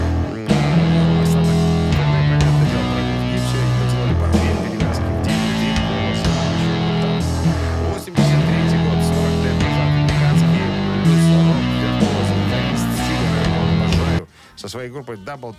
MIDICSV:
0, 0, Header, 1, 4, 480
1, 0, Start_track
1, 0, Key_signature, 1, "minor"
1, 0, Tempo, 960000
1, 1202, Time_signature, 4, 2, 24, 8
1, 7094, End_track
2, 0, Start_track
2, 0, Title_t, "Distorted electric guitar"
2, 0, Program_c, 0, 30
2, 0, Note_on_c, 0, 40, 77
2, 76, Note_off_c, 0, 40, 0
2, 244, Note_on_c, 0, 50, 108
2, 356, Note_off_c, 0, 50, 0
2, 366, Note_on_c, 0, 40, 99
2, 956, Note_off_c, 0, 40, 0
2, 961, Note_on_c, 0, 50, 118
2, 1314, Note_off_c, 0, 50, 0
2, 1326, Note_on_c, 0, 47, 115
2, 2036, Note_off_c, 0, 47, 0
2, 2041, Note_on_c, 0, 40, 69
2, 2233, Note_off_c, 0, 40, 0
2, 2404, Note_on_c, 0, 40, 72
2, 2594, Note_off_c, 0, 40, 0
2, 2639, Note_on_c, 0, 45, 103
2, 3113, Note_off_c, 0, 45, 0
2, 3121, Note_on_c, 0, 40, 105
2, 3594, Note_off_c, 0, 40, 0
2, 3605, Note_on_c, 0, 40, 74
2, 3717, Note_off_c, 0, 40, 0
2, 3723, Note_on_c, 0, 40, 77
2, 3914, Note_off_c, 0, 40, 0
2, 4087, Note_on_c, 0, 50, 107
2, 4197, Note_off_c, 0, 50, 0
2, 4203, Note_on_c, 0, 40, 98
2, 4795, Note_off_c, 0, 40, 0
2, 4802, Note_on_c, 0, 50, 104
2, 5035, Note_off_c, 0, 50, 0
2, 5042, Note_on_c, 0, 50, 114
2, 5155, Note_off_c, 0, 50, 0
2, 5167, Note_on_c, 0, 40, 99
2, 5277, Note_off_c, 0, 40, 0
2, 5284, Note_on_c, 0, 43, 119
2, 5516, Note_off_c, 0, 43, 0
2, 5527, Note_on_c, 0, 52, 114
2, 5757, Note_off_c, 0, 52, 0
2, 5767, Note_on_c, 0, 47, 120
2, 5998, Note_off_c, 0, 47, 0
2, 6005, Note_on_c, 0, 43, 100
2, 6237, Note_off_c, 0, 43, 0
2, 6247, Note_on_c, 0, 47, 111
2, 6358, Note_off_c, 0, 47, 0
2, 6363, Note_on_c, 0, 46, 108
2, 6476, Note_off_c, 0, 46, 0
2, 6484, Note_on_c, 0, 47, 110
2, 6596, Note_off_c, 0, 47, 0
2, 6602, Note_on_c, 0, 40, 103
2, 6955, Note_off_c, 0, 40, 0
2, 6964, Note_on_c, 0, 40, 118
2, 7094, Note_off_c, 0, 40, 0
2, 7094, End_track
3, 0, Start_track
3, 0, Title_t, "Fingered electric bass"
3, 0, Program_c, 1, 33
3, 0, Note_on_c, 1, 28, 93
3, 108, Note_off_c, 1, 28, 0
3, 243, Note_on_c, 1, 38, 99
3, 354, Note_off_c, 1, 38, 0
3, 364, Note_on_c, 1, 28, 97
3, 942, Note_off_c, 1, 28, 0
3, 961, Note_on_c, 1, 38, 95
3, 1301, Note_off_c, 1, 38, 0
3, 1324, Note_on_c, 1, 35, 101
3, 2022, Note_off_c, 1, 35, 0
3, 2044, Note_on_c, 1, 28, 97
3, 2266, Note_off_c, 1, 28, 0
3, 2404, Note_on_c, 1, 28, 77
3, 2626, Note_off_c, 1, 28, 0
3, 2640, Note_on_c, 1, 33, 86
3, 3101, Note_off_c, 1, 33, 0
3, 3123, Note_on_c, 1, 28, 94
3, 3582, Note_off_c, 1, 28, 0
3, 3604, Note_on_c, 1, 28, 93
3, 3714, Note_off_c, 1, 28, 0
3, 3730, Note_on_c, 1, 28, 88
3, 3949, Note_off_c, 1, 28, 0
3, 4086, Note_on_c, 1, 38, 100
3, 4195, Note_off_c, 1, 38, 0
3, 4203, Note_on_c, 1, 28, 95
3, 4783, Note_off_c, 1, 28, 0
3, 4803, Note_on_c, 1, 38, 86
3, 5026, Note_off_c, 1, 38, 0
3, 5044, Note_on_c, 1, 38, 102
3, 5155, Note_off_c, 1, 38, 0
3, 5162, Note_on_c, 1, 28, 91
3, 5274, Note_off_c, 1, 28, 0
3, 5284, Note_on_c, 1, 31, 95
3, 5506, Note_off_c, 1, 31, 0
3, 5522, Note_on_c, 1, 40, 101
3, 5746, Note_off_c, 1, 40, 0
3, 5763, Note_on_c, 1, 35, 92
3, 5986, Note_off_c, 1, 35, 0
3, 6006, Note_on_c, 1, 31, 109
3, 6227, Note_off_c, 1, 31, 0
3, 6245, Note_on_c, 1, 35, 107
3, 6355, Note_off_c, 1, 35, 0
3, 6366, Note_on_c, 1, 34, 89
3, 6476, Note_off_c, 1, 34, 0
3, 6486, Note_on_c, 1, 35, 100
3, 6596, Note_off_c, 1, 35, 0
3, 6608, Note_on_c, 1, 28, 106
3, 6945, Note_off_c, 1, 28, 0
3, 6963, Note_on_c, 1, 28, 90
3, 7094, Note_off_c, 1, 28, 0
3, 7094, End_track
4, 0, Start_track
4, 0, Title_t, "Drums"
4, 243, Note_on_c, 9, 46, 56
4, 250, Note_on_c, 9, 38, 113
4, 293, Note_off_c, 9, 46, 0
4, 300, Note_off_c, 9, 38, 0
4, 719, Note_on_c, 9, 46, 61
4, 769, Note_off_c, 9, 46, 0
4, 962, Note_on_c, 9, 36, 98
4, 1012, Note_off_c, 9, 36, 0
4, 1203, Note_on_c, 9, 36, 116
4, 1205, Note_on_c, 9, 46, 73
4, 1253, Note_off_c, 9, 36, 0
4, 1255, Note_off_c, 9, 46, 0
4, 1683, Note_on_c, 9, 46, 69
4, 1733, Note_off_c, 9, 46, 0
4, 2162, Note_on_c, 9, 46, 66
4, 2168, Note_on_c, 9, 38, 112
4, 2212, Note_off_c, 9, 46, 0
4, 2218, Note_off_c, 9, 38, 0
4, 2401, Note_on_c, 9, 36, 77
4, 2451, Note_off_c, 9, 36, 0
4, 2641, Note_on_c, 9, 46, 68
4, 2691, Note_off_c, 9, 46, 0
4, 2882, Note_on_c, 9, 36, 98
4, 2932, Note_off_c, 9, 36, 0
4, 3123, Note_on_c, 9, 36, 120
4, 3125, Note_on_c, 9, 49, 106
4, 3173, Note_off_c, 9, 36, 0
4, 3175, Note_off_c, 9, 49, 0
4, 3600, Note_on_c, 9, 46, 64
4, 3650, Note_off_c, 9, 46, 0
4, 4082, Note_on_c, 9, 46, 67
4, 4089, Note_on_c, 9, 38, 109
4, 4132, Note_off_c, 9, 46, 0
4, 4139, Note_off_c, 9, 38, 0
4, 4560, Note_on_c, 9, 46, 62
4, 4610, Note_off_c, 9, 46, 0
4, 4803, Note_on_c, 9, 36, 92
4, 4853, Note_off_c, 9, 36, 0
4, 5042, Note_on_c, 9, 46, 67
4, 5043, Note_on_c, 9, 36, 119
4, 5092, Note_off_c, 9, 46, 0
4, 5093, Note_off_c, 9, 36, 0
4, 5523, Note_on_c, 9, 46, 64
4, 5573, Note_off_c, 9, 46, 0
4, 6000, Note_on_c, 9, 46, 61
4, 6006, Note_on_c, 9, 38, 124
4, 6050, Note_off_c, 9, 46, 0
4, 6056, Note_off_c, 9, 38, 0
4, 6479, Note_on_c, 9, 46, 70
4, 6529, Note_off_c, 9, 46, 0
4, 6723, Note_on_c, 9, 36, 92
4, 6773, Note_off_c, 9, 36, 0
4, 6962, Note_on_c, 9, 46, 67
4, 6963, Note_on_c, 9, 36, 126
4, 7012, Note_off_c, 9, 46, 0
4, 7013, Note_off_c, 9, 36, 0
4, 7094, End_track
0, 0, End_of_file